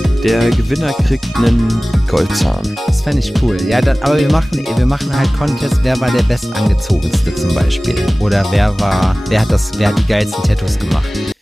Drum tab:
HH |xxoxxxoxxxoxxxox|xxoxxxoxxxoxxxox|xxoxxxoxxxoxxxox|xxoxxxoxxxoxxxox|
TB |xx-xxx-xxx-xxx-x|xx-x-x-xxx-xxx-x|xx-xxx-xxx-xxx-x|xx-xxx-xxx-xxx-x|
SD |----o-----o-o---|----o-------o---|----o-----o-o---|----o-------o---|
BD |o---o---o---o---|o---o---o-o-o---|o---o---o---o---|o---o---o-o-o---|

HH |xxoxxxoxxxoxxxox|xxoxxxoxxxoxxxox|
TB |xx-xxx-xxx-xxx-x|xx-xxx-x-x-xxx-x|
SD |----o-----o-o---|----o-------o---|
BD |o---o---o---o---|o---o---o-o-o---|